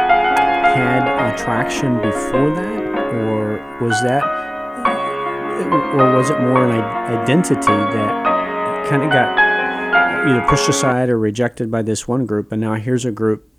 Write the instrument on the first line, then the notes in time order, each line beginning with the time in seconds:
grand piano
Already playing: F2 G#3 F4 F#5 G#5
0.09 G#3 F5
0.24 F#5
0.30 C#4
0.36 G#5
0.47 F3
0.64 G#3 F5
0.84 C#4
1.02 G#3
1.06 C#5
1.17 F#2 D#5
1.39 A#3
1.57 C#4 F4
1.76 G#2
1.96 G#3
2.03 C#5
2.15 C#4 F4
2.34 G#2 C5
2.56 G#3
2.77 D#4 F#4
2.94 C#2 G#3 C#4 F4 C#5
3.90 F#5 F#6
4.21 D#5 D#6
4.85 C#2 C#5 C#6
5.07 G#3
5.26 F4
5.45 G#3
5.63 C#4
5.72 C5 C6
5.83 G#2
5.99 G#3 D#5 D#6
6.19 C#4
6.39 G#3
6.56 F#2 C#5 C#6
6.77 A#3
6.95 F4
7.13 A#3
7.32 C#4
7.51 C#3
7.67 A#3 C#5 C#6
7.88 C#4
8.08 A#3
8.25 F#2 D#5 D#6
8.46 G#3
8.65 G#4
8.84 G#3
9.03 C4
9.11 F#5 F#6
9.22 F#3
9.37 G#3 G#5 G#6
9.58 C4
9.77 G#3
9.93 F2 F5 F6
10.14 G#3
10.32 G#4
10.48 G#3 C#5 C#6
10.69 C#4
10.87 F3